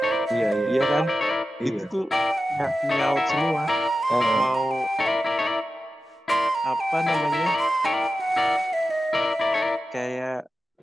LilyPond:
<<
  \new Staff \with { instrumentName = "Flute" } { \time 4/4 \key c \mixolydian \tempo 4 = 115 c''8 e''8 c''4. r4. | g''8 fis''8 \tuplet 3/2 { e''4 fis''8~ } fis''8 g''8 \tuplet 3/2 { bes''4 c'''8~ } | \tuplet 3/2 { c'''4 bes''8 g''4 e''8~ } e''8 r4. | c'''8 bes''8 \tuplet 3/2 { g''4 bes''8~ } bes''8 c'''8 \tuplet 3/2 { g''4 fis''8~ } |
\tuplet 3/2 { fis''4 e''8 ees''4 e''8~ } e''8 r4. | }
  \new Staff \with { instrumentName = "Clean electric guitar" } { \time 4/4 \key c \mixolydian <e' bes' d''>8 r4 <e' bes' d''>16 r16 <e' bes' d''>16 <e' bes' d''>8 r4 r16 | <e' bes' d''>16 r4 r16 <e' bes' d''>8 <e' bes' e''>16 <e' bes' d''>8 r16 <e' bes' d''>16 r8. | <e' bes' d''>16 r4 r16 <e' bes' d''>8 <e' bes' d''>16 <e' bes' d''>8 r4 r16 | <e' bes' d''>16 r4 r16 <e' bes' d''>16 r16 <e' bes' e''>16 <e' bes' d''>8 r16 <e' bes' d''>8 r8 |
<e' bes' d''>16 r4 r16 <e' bes' d''>16 r16 <e' bes' d''>16 <e' bes' d''>8 r4 r16 | }
>>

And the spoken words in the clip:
Iya iya. iya kan itu Iya. tuh ny- nyaut semua Oh, oh. mau apa namanya kayak